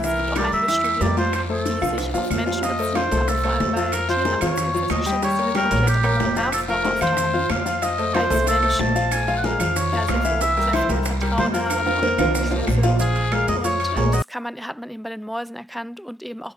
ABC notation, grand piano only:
X:1
M:4/4
L:1/8
Q:1/4=185
K:Bbm
V:1 name="Grand piano"
[=E,=E=e]2 [=G,=GB]2 [E,Ee]2 [G,GB] [F,Ff]- | [F,Ff] [=A,=Ac]2 [F,Ff]2 [F,Ff]2 [F,Ff] | [F,Ff] [=A,=Ac] [F,Ff] [A,Ac]2 [A,Ac]2 [F,Ff]- | [F,Ff] [F,Ff] [A,AB] [F,Ff]2 [F,Ff]2 [=G,=G=g] |
[=G,=G=g] [B,Bd] [G,Gg] [B,Bd]2 [B,Bd]2 [F,Ff]- | [F,Ff] [F,Ff] [=A,=Ac] [F,Ff]2 [F,Ff]2 [F,Ff] | [F,Ff] [=A,=Ac] [F,Ff] [A,Ac]2 [A,Ac]2 [F,Ff]- | [F,Ff] [F,Ff] [A,AB] [F,Ff]2 [F,Ff]2 [=E,=E=e] |
[=E,=E=e] [=G,=GB] [E,Ee] [G,GB]2 [G,GB]2 [F,Ff]- | [F,Ff] [F,Ff] [B,Bc] [F,Ff]2 [F,Ff]2 [F,Ff] | [F,Ff]2 [A,AB]2 [F,Ff]2 [A,AB] [G,Gg] |]